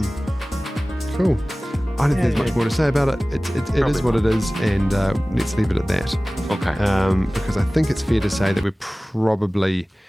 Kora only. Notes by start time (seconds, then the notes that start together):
Already playing: A#3 F4
0.03 G#4
0.28 C#4
0.41 C#4
0.52 C#4
0.89 D#4
1.14 A#3
1.25 D#4
1.38 D#4
1.49 A#4
1.63 F4
1.87 A#3
1.98 A#3
2.11 A#3
2.23 G#3
2.36 A#3
2.47 A#3
2.60 A#3
2.71 F4
3.20 G#3
3.45 A#3
3.58 F4
3.69 A3
3.82 A3
3.93 G#4
4.18 C4
4.31 C4
4.42 C4
4.80 D#4
5.15 C4
5.40 G#3
5.53 G#3
5.77 A#3
5.88 A#3
6.02 A#3
6.13 G#3
6.26 A#3
6.37 A#3
6.50 A#3
6.62 F4
7.11 G#3
7.35 A#3
7.48 F4
7.59 A#3
7.72 A#3
7.83 G#4
8.08 C#4
8.21 C#4
8.32 C#4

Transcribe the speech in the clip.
Hmm. Cool. I don't think Yeah, there's much more to say about it. It's it, it is Probably what not. it is, and uh, let's leave it at that. Okay. um, because I think it's fair to say that we're probably